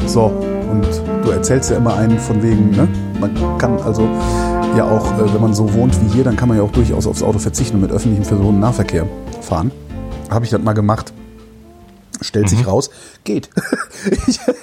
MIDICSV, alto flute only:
0, 0, Header, 1, 2, 480
1, 0, Start_track
1, 0, Key_signature, -1, "minor"
1, 0, Tempo, 422535
1, 1893, Time_signature, 4, 2, 24, 8
1, 16093, End_track
2, 0, Start_track
2, 0, Title_t, "Alto flute"
2, 0, Program_c, 0, 73
2, 6, Note_on_c, 0, 65, 70
2, 247, Note_on_c, 0, 67, 68
2, 264, Note_off_c, 0, 65, 0
2, 720, Note_on_c, 0, 69, 71
2, 737, Note_off_c, 0, 67, 0
2, 1187, Note_off_c, 0, 69, 0
2, 1201, Note_on_c, 0, 69, 73
2, 1696, Note_on_c, 0, 70, 74
2, 1713, Note_off_c, 0, 69, 0
2, 3113, Note_off_c, 0, 70, 0
2, 3839, Note_on_c, 0, 65, 88
2, 4049, Note_off_c, 0, 65, 0
2, 4077, Note_on_c, 0, 67, 75
2, 4288, Note_off_c, 0, 67, 0
2, 4297, Note_on_c, 0, 65, 90
2, 7127, Note_off_c, 0, 65, 0
2, 16093, End_track
0, 0, End_of_file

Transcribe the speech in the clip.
so, und du erzählst ja immer einen von wegen, ne, man kann also ja auch, äh, wenn man so wohnt wie hier, dann kann man ja auch durchaus aufs Auto verzichten und mit öffentlichem Personennahverkehr fahren. Habe ich das mal gemacht. Stellt sich raus, geht. ich